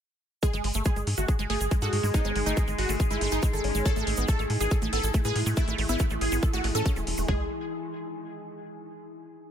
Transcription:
0.43 G#3 D#4 G#4, kick, closed hi-hat, shaker
0.53 G#1 G#3, closed hi-hat, shaker
0.59 G#5
0.64 G#1 G#3, open hi-hat
0.74 G#1 A3, closed hi-hat, shaker
0.85 G#3 G#4, kick, closed hi-hat, shaker
0.91 G#4
0.96 G#1 G#3, closed hi-hat, shaker
1.07 G#2, open hi-hat
1.17 G#1 A3 F#4, closed hi-hat, shaker
1.28 G#4, kick, closed hi-hat, shaker
1.39 G#1 G#3, closed hi-hat, shaker
1.50 G#1 A3 G#4, open hi-hat
1.61 G#1 G#4, closed hi-hat, shaker
1.71 G#3, kick, closed hi-hat, shaker
1.81 G#2 F#4 A4, closed hi-hat, shaker
1.93 G#2, open hi-hat
2.03 G#2 G#3, shaker
2.14 G#3 B3 D#4, kick, closed hi-hat, shaker
2.25 G#1 G#3 B3, closed hi-hat, shaker
2.36 G#1 G#3, open hi-hat
2.46 G#1 A3 D#4, closed hi-hat, shaker
2.57 G#3, kick, closed hi-hat, shaker
2.68 G#1 G#3, closed hi-hat, shaker
2.78 G#1 F#4, open hi-hat
2.89 G#1 A3, open hi-hat, shaker
3.00 G#4, kick, closed hi-hat, shaker
3.10 G#1 G#3 E4, closed hi-hat, shaker
3.21 G#1 A3, open hi-hat
3.32 G#1 D#4 G#4, closed hi-hat, shaker
3.43 G#3, kick, closed hi-hat, shaker
3.53 G#1 A4, closed hi-hat, shaker
3.64 G#1 C#4, open hi-hat
3.75 G#1 G#3, shaker
3.86 A3 E4 A4, kick, closed hi-hat, shaker
3.96 A1 A3, closed hi-hat, shaker
4.07 A1 A3, open hi-hat
4.17 A1 B3, closed hi-hat, shaker
4.28 A3 A4, kick, closed hi-hat, shaker
4.39 A1 A3, closed hi-hat, shaker
4.50 A2, open hi-hat
4.61 A1 B3 G#4, closed hi-hat, shaker
4.71 A4, kick, closed hi-hat, shaker
4.82 A1 A3, closed hi-hat, shaker
4.93 A1 B3 A4, open hi-hat
5.03 A1 A4, closed hi-hat, shaker
5.14 A3, kick, closed hi-hat, shaker
5.24 A2 G#4 B4, closed hi-hat, shaker
5.36 A2, open hi-hat
5.46 A2 A3, shaker
5.57 A3 E4, kick, closed hi-hat, shaker
5.68 A1 A3, closed hi-hat, shaker
5.78 A1 A3, open hi-hat
5.89 A1 B3 E4, closed hi-hat, shaker
5.99 A3, kick, closed hi-hat, shaker
6.10 A1 A3, closed hi-hat, shaker
6.21 A1 G#4, open hi-hat
6.32 A1 B3, open hi-hat, shaker
6.43 A4, kick, closed hi-hat, shaker
6.53 A1 A3 F#4, closed hi-hat, shaker
6.64 A1 A3, open hi-hat
6.75 A2 C#4 A4, shaker
6.86 C#4, kick, closed hi-hat, shaker
6.96 E1 A3, closed hi-hat, shaker
7.07 E1, open hi-hat
7.17 E1 A3, shaker
7.28 G#1 G#3 D#4 G#4, kick, floor tom
7.35 G#4
7.41 G#5

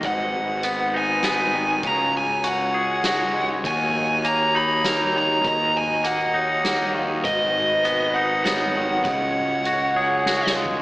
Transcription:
Already playing: D#4
0.03 G#1 G#2 G#3 F#4 B4 F#5, kick, closed hi-hat
0.63 B3, closed hi-hat
0.94 D#4 G#5
1.23 B3, snare, closed hi-hat
1.27 G#5
1.54 D#3
1.83 C#2 C#3 C#4 C#5, kick, closed hi-hat
1.87 A#5
2.17 G#5
2.44 F#4, closed hi-hat
2.48 F#5
2.74 G#4
3.04 F#4 F#5, snare, closed hi-hat
3.34 G#3
3.64 D#2 A#3 D#4 G#5, kick, closed hi-hat
3.94 D#5
4.23 A#3 C#5 A#5, closed hi-hat
4.55 D#4 B5
4.84 A#3 C#5 A#5, snare, closed hi-hat
5.15 D#3 A#5
5.44 D#2 D#5 A#5, kick, closed hi-hat
5.75 D#5 G#5
6.04 A#3 F#5, closed hi-hat
6.34 D#4 C#5
6.64 A#3, snare, closed hi-hat
6.94 D#3 F5
7.25 G#1 G#2 G#3 B4 D#5, kick, closed hi-hat
7.55 D#5
7.84 B3 B4, closed hi-hat
8.14 D#4 F#5
8.44 B3 C#5 F#5, snare, closed hi-hat
8.77 D#3
9.04 C#2 C#3 C#4 C#5 D#5 F#5, kick, closed hi-hat
9.35 D#5
9.65 F#4, closed hi-hat
9.95 G#4 C#5
10.26 F#4, snare
10.46 snare
10.56 G#3 F5
10.66 kick

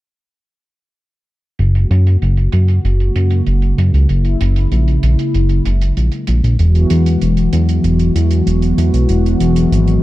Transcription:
1.59 F#1, closed hi-hat
1.75 closed hi-hat
1.91 F#2, closed hi-hat
2.07 closed hi-hat
2.22 F#1, closed hi-hat
2.37 closed hi-hat
2.52 F#2, closed hi-hat
2.68 closed hi-hat
2.84 F#1, closed hi-hat
3.00 closed hi-hat
3.16 F#2, closed hi-hat
3.31 closed hi-hat
3.47 F#1, closed hi-hat
3.62 closed hi-hat
3.78 F#2, closed hi-hat
3.94 C#2, closed hi-hat
4.09 F#1 E4, closed hi-hat
4.25 closed hi-hat
4.41 F#1, closed hi-hat
4.56 closed hi-hat
4.72 A#1, closed hi-hat
4.88 closed hi-hat
5.03 A#1, closed hi-hat
5.19 closed hi-hat
5.34 F#1, closed hi-hat
5.49 closed hi-hat
5.65 F#1, closed hi-hat
5.81 closed hi-hat
5.97 A#1, closed hi-hat
6.12 closed hi-hat
6.27 A#1, closed hi-hat
6.44 A#1, closed hi-hat
6.59 E1 E3 F#3 B3 F#4, closed hi-hat
6.75 closed hi-hat
6.90 E2, closed hi-hat
7.06 closed hi-hat
7.21 E1, closed hi-hat
7.37 closed hi-hat
7.53 E2, closed hi-hat
7.69 closed hi-hat
7.84 E1, closed hi-hat
7.99 closed hi-hat
8.15 E2, closed hi-hat
8.31 closed hi-hat
8.47 E1, closed hi-hat
8.62 closed hi-hat
8.78 E2, closed hi-hat
8.94 B1, closed hi-hat
9.09 E1, closed hi-hat
9.26 closed hi-hat
9.40 E1, closed hi-hat
9.56 closed hi-hat
9.72 G#1, closed hi-hat
9.88 closed hi-hat

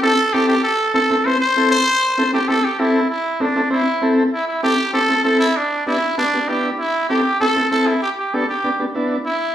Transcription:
0.02 C4 E4 A4
0.33 C4 E4 G4 A4
0.48 G4
0.64 A4
0.94 C4 E4 A4
1.10 C4 E4 A4
1.25 C4 E4 B4 C5
1.41 C5
1.56 C4 E4 A4
1.71 C5
2.18 C4 E4 A4
2.33 C4 E4 G4 A4
2.48 C4 E4 A4
2.64 G4
2.79 C4 E4 A4
3.10 E4
3.40 C4 D4 E4 A4
3.56 C4 E4 A4
3.70 C4 E4 C5
4.01 C4 E4 A4
4.33 E4
4.48 E4
4.63 C4 E4 G4 A4
4.93 C4 E4 A4 C5
5.09 C4 E4 A4
5.23 C4 E4 A4
5.40 E4
5.56 D4
5.86 B3 D4 E4 G4
6.18 B3 D4 G4
6.33 B3 D4 G4
6.48 B3 D4 E4 G4
6.79 E4
7.09 C4 E4 G4 A4
7.40 C4 E4 A4
7.56 C4 E4 A4
7.71 C4 E4 A4
7.87 E4
8.02 G4
8.18 G4
8.34 B3 D4 G4 A4
8.49 G4
8.64 B3 D4 G4
8.79 B3 D4 G4
8.95 B3 D4 E4
9.26 E4

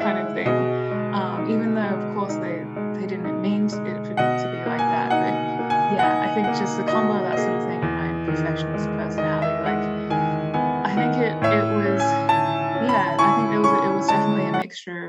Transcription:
Already playing: A2 G#3 C#4 E4 F#5 G#5
0.00 G#3 E5
0.45 B2 F#4 G#4 D#5
0.91 G#3
1.37 D#4
1.84 G#3
2.29 D#4
2.76 G#3
3.24 D#4
3.72 G#3
4.17 B2 D#5 F#5
4.66 A#3
4.79 G#5
5.10 D#4 F#5
5.59 A#3
5.70 G#5
5.99 D#5 F#5
6.03 D#4
6.44 A#3 F#5
6.88 D#5
6.92 F#4
7.33 D#5
7.37 A#3 G#4
7.82 E2
8.28 D#3
8.74 G#3
9.18 D#3 D#5
9.42 E5
9.66 G#3 F#5
10.10 D#3 G#5
10.54 B3 G#5
10.97 D#3 F#5
11.42 A2 C#5 E5
11.85 C#4
12.00 G#5
12.29 E4 A5
12.75 C#4
12.89 B5
13.19 E4 G#5 C#6
13.64 C#4 C#6
14.09 G#3 A5
14.54 C#4 F#5

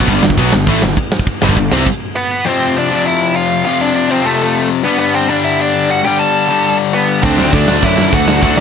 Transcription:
0.00 kick
0.08 G1 G2 D3 G3, kick, ride
0.23 G1 G2 D3, snare
0.30 kick
0.37 B1 B2 F#3 B3, kick, ride
0.52 G1 G2 D3, snare
0.67 A1 A2 E3 A3, kick, ride
0.82 G1 G2 D3, snare
0.97 muted picked electric bass stroke, muted overdriven electric guitar stroke, muted distorted electric guitar stroke, kick, ride
1.12 snare
1.19 kick
1.27 kick, ride
1.42 G1 G2 D3 G3, snare
1.49 kick
1.57 G1 G2 D3, kick, ride
1.71 C2 C3 G3 C4, snare
1.87 kick, crash
2.16 B3 B4
2.45 F2 C3 F3 C4 C5
2.78 D4 D5
2.91 C3 F3
2.95 F2
3.07 E4 E5
3.36 F4 F5
3.65 F2 C3 F3 F4 F5
3.81 D4 D5
3.95 D4 D5
4.09 C3 F3 C4 C5
4.13 F2
4.26 A3 A4
4.83 G2 D3 G3 B3 B4
4.99 B3 B4
5.15 C4 C5
5.28 G2 D3 G3 D4 D5
5.44 E4 E5
5.60 D4 D5
5.90 F#4 F#5
6.04 G2 D3 G3 G4 G5
6.19 A4 A5
6.48 G2 D3 G3
6.94 B3 B4
7.22 D2 D3 F#3 A3 C4 D4 C5, kick, crash
7.38 D2 D3 F#3 A3 D4, snare
7.53 D2 D3 F#3 A3 D4 D5, kick, crash
7.68 D2 D3 F#3 A3 D4, snare
7.82 F#2 D3 F#3 A3 D4 E4 E5, kick, crash
7.97 F#2 D3 F#3 A3 D4, snare
8.12 D2 D3 F#3 A3 D4 F#4 F#5, kick, crash
8.27 D3 F#3 A3 D4, snare
8.42 D2 D3 F#3 A3 D4 F#4 F#5, kick, crash
8.57 D2 D4

